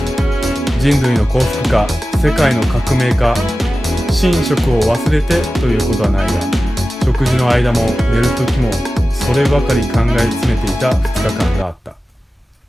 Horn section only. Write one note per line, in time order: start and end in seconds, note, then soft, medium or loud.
0.18 0.56 C#4 medium
2.27 2.38 E4 medium
3.36 3.48 E4 medium
3.60 3.73 B3 loud
4.22 4.29 G#3 medium
4.34 4.42 G#3 medium
6.17 6.28 E4 medium
7.26 7.39 E4 medium
7.99 8.36 C#4 loud
10.07 10.18 E4 medium
11.15 11.28 E4 medium
11.40 11.53 B3 loud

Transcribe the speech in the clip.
人類の幸福か、世界の革命か、寝食を忘れてということはないが、食事の間も寝る時もそればかり考え詰めていた2日間があった。